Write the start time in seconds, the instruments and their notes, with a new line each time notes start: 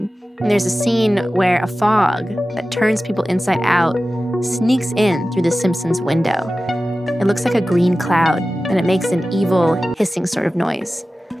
0.40 tine electric piano B2 B3 F#4 D5, ambient pad B2 B3 F#4 D5, synth pluck F#5
0.80 synth pluck D5
1.20 synth pluck B4
1.98 synth pluck F#5
2.38 synth pluck D5
2.77 synth pluck B4
3.54 tine electric piano B2 B3 F#4 A#4, ambient pad F#4 A#5, synth pluck A#5
3.94 synth pluck B4
4.33 synth pluck F#4
5.12 synth pluck A#5
5.51 synth pluck B4
5.90 synth pluck F#4
6.10 tine electric piano C#5
6.30 tine electric piano E5
6.48 tine electric piano F#5
6.68 tine electric piano B2 B3 F#4 D5, ambient pad F#3 B3 D4, synth pluck F#5
7.08 synth pluck D5
7.47 synth pluck B4
8.26 synth pluck F#5
8.65 synth pluck D5
9.04 synth pluck B4
9.24 tine electric piano B4
9.43 tine electric piano B2 B3 F#4 D5
9.63 tine electric piano F#5
9.81 tine electric piano B2 B3 F#4 A#4, ambient pad B2 C#4, synth pluck A#5